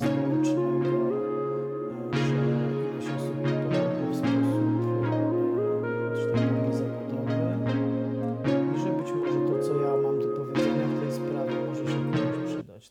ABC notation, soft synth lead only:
X:1
M:4/4
L:1/8
Q:1/4=114
K:Db
V:1 name="Soft synth lead"
D E F F A3 z | z6 z C | D E F E F A B B | z6 z B, |
D E F F A3 z | z8 |]